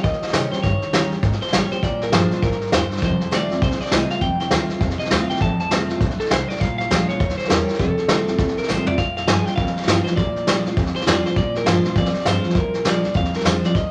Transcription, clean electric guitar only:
0.03 D#5
0.52 C5
0.63 C#5
1.42 C5
1.54 C#5
1.72 C5
1.84 D5
2.03 A#4
2.14 C5
2.43 A#4
2.74 C5
3.04 C5
3.34 D5
3.63 C5
3.81 D5
3.92 D#5
4.11 F5
4.22 G5
4.41 G5
5.00 D#5
5.11 F5
5.30 G5
5.42 A5
5.60 A5
6.20 A4
6.31 C5
6.48 D5
6.60 F5
6.78 F5
7.09 C#5
7.38 C5
7.48 A#4
7.80 A4
8.58 A#4
8.70 C5
8.88 D5
8.98 F5
9.17 F5
9.27 G#5
9.45 G5
9.56 F5
10.04 C5
10.16 D5
10.96 C5
11.07 D5
11.26 C5
11.38 D5
11.57 A#4
11.68 C5
11.98 D5
12.28 C5
12.57 A#4
12.88 D5
13.17 F5
13.36 A#4
13.47 C5
13.66 D5
13.76 D#5

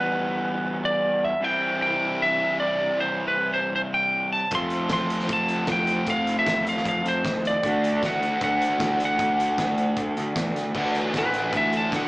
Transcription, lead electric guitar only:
Already playing: B4
0.85 D5
1.25 E5
1.44 G5
1.82 G5
2.22 E5
2.60 D5
3.00 C5
3.28 B4
3.54 C5
3.76 C5
3.94 G5
4.32 A5
4.55 C6
4.93 C6
5.33 A5
5.72 G5
6.10 F5
6.39 E5
6.69 F5
6.89 F5
7.08 C5
7.47 D5
8.06 F#5
8.44 F#5
9.05 F#5
11.18 B4
11.57 E5
11.77 A5
11.96 F#5

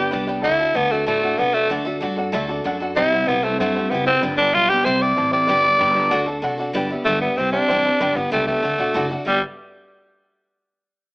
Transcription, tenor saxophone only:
0.44 E4
0.76 B3
0.91 A3
1.07 A3
1.38 B3
1.54 A3
2.96 E4
3.28 B3
3.43 A3
3.59 A3
3.90 B3
4.07 C4
4.37 D4
4.54 F4
4.69 G4
4.85 C5
5.02 D5
5.33 D5
7.05 A3
7.21 B3
7.37 C4
7.52 D4
8.16 B3
8.32 A3
8.47 A3
9.27 G3

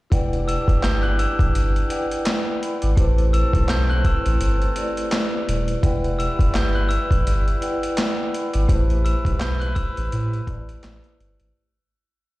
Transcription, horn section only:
0.12 E3 D4 G4
2.98 E3 C4 A4
5.82 G3 E4 B4
8.69 G3 E4 B4

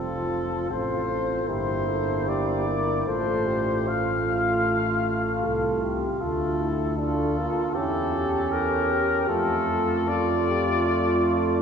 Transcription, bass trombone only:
Already playing: F1
0.69 A1
1.48 G1
3.07 A1
5.44 C2
6.21 D2
7.75 E2
9.30 F2

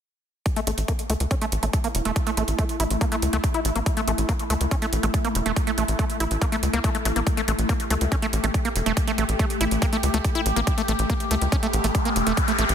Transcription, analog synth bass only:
0.67 A1
0.78 A1
1.10 C#2
1.20 C#2
1.52 A1
1.63 A1
1.95 E1
2.05 E1
2.37 A1
2.48 A1
2.80 A1
2.90 A1
3.22 C#2
3.33 C#2
3.65 A1
3.76 A1
4.07 A1
4.18 A1
4.50 C#2
4.61 C#2
4.93 A1
5.03 A1
5.35 E1
5.46 E1
5.78 A1
5.88 A1
6.20 A1
6.31 A1
6.63 C#2
6.73 C#2
7.05 A1
7.16 A1
7.48 A1
7.59 A1
7.90 C#2
8.01 C#2
8.33 A1
8.44 A1
8.76 E1
8.86 E1
9.18 A1
9.29 A1
9.61 A1
9.71 A1
10.03 C#2
10.14 C#2
10.46 A1
10.56 A1
10.88 A1
10.99 A1
11.31 C#2
11.42 C#2
11.73 A1
11.84 A1
12.16 E1
12.27 E1
12.59 A1
12.69 A1

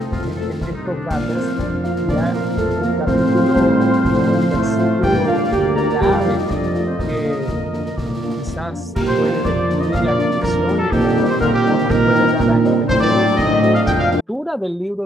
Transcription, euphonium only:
Already playing: F4
1.10 D4
1.35 C4
1.59 D4
1.84 F4
2.08 D4
2.21 C4
2.34 A#3
2.58 A3
2.83 A#3
3.07 C4
5.02 G4
5.27 F4
5.52 G4
5.77 A#4
6.01 G4
6.13 F4
6.38 D#4
6.50 D4
6.87 C4
6.98 A#3
8.95 G4
9.44 F4
9.93 D4
10.91 D#4
11.41 F4
11.90 D#4
12.39 D4

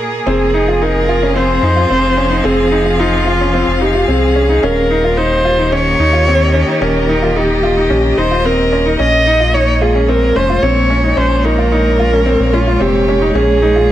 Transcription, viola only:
0.28 G#4
0.82 A#4
1.36 C5
2.45 G#4
3.00 F4
3.81 G4
4.09 G#4
4.64 A#4
5.17 C5
5.72 C#5
6.82 A#4
7.36 G4
8.17 C5
8.45 A#4
9.00 D#5
9.54 C#5
9.81 G#4
10.08 A#4
10.36 C5
10.62 C#5
11.17 C5
11.45 A#4
12.54 F4
12.81 G4
13.35 G#4

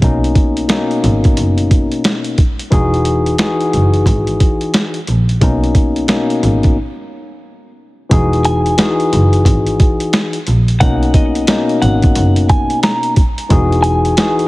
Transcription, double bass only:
0.02 B1
1.04 G#1
1.38 F#1
2.72 E1
3.74 F#1
4.06 G#1
5.08 A#1
5.42 B1
6.43 G#1
8.11 E1
9.13 F#1
9.46 G#1
10.48 A#1
10.81 B1
11.83 G#1
12.16 F#1
13.51 E1

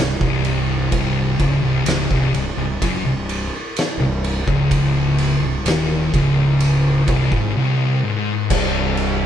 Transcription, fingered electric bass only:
Already playing: C1
0.21 C1
0.92 C1
1.39 C#1
1.62 C1
1.86 C#1
2.10 C1
2.32 C1
2.55 C1
2.82 F#1
3.02 C1
3.97 C1
4.47 C#1
5.40 C1
5.63 D#1
6.14 C#1
7.07 C1
7.32 G#1
8.50 C1

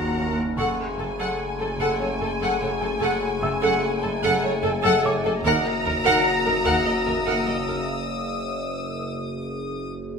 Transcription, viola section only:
Already playing: A#4
0.57 A4
0.99 A4
1.18 A4
1.59 A4
1.80 A4
2.01 A4
2.20 A4
2.40 A4
2.61 A4
2.80 A4
3.00 A4
3.40 A4
3.61 A4
4.03 A4
4.22 A4
4.41 A4
4.63 A4
4.82 A4
5.02 A4
5.24 A4
5.45 A#4
5.85 A#4
6.04 A#4
6.46 A#4
6.64 A#4
6.86 A#4
7.06 A#4
7.26 A#4
7.47 A#4
7.68 A#4

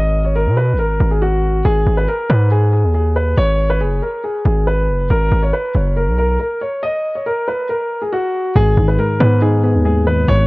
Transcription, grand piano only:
Already playing: D#5
0.25 C#5
0.35 A#4
0.57 B4
0.79 A#4
1.11 G#4
1.22 F#4
1.65 G#4
1.97 B4
2.08 A#4
2.30 B4
2.51 G#4
2.73 G#4
2.94 G#4
3.16 B4
3.38 C#5
3.70 B4
3.81 G#4
4.02 A#4
4.24 G#4
4.46 G#4
4.67 B4
5.10 A#4
5.43 C#5
5.53 B4
5.75 C#5
5.97 A#4
6.18 A#4
6.40 A#4
6.61 C#5
6.83 D#5
7.15 C#5
7.26 A#4
7.48 B4
7.69 A#4
8.02 G#4
8.12 F#4
8.56 G#4
8.88 B4
8.99 A#4
9.20 B4
9.42 G#4
9.63 G#4
9.85 G#4
10.07 B4
10.28 C#5

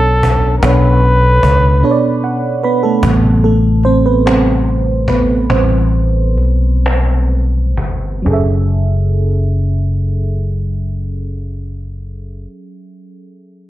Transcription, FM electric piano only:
Already playing: B2 B3 C#4 D4 A4 C#5
0.62 B2 B3 D4 A4 C#5
1.82 B2 B3 D4 A4 C#5
1.91 D5
2.24 F#5
2.63 B3 B4 B5
2.83 A3 A4
3.04 C3 G3 B3
3.44 A3 A4
3.85 C4 C5
4.06 B3 B4
4.26 C3 G3 C4 B4 C5
5.09 B3 B4
5.51 E3 G3 C4 B4 C5
8.22 F#3 C#4
8.27 G#4 A4
8.33 E5

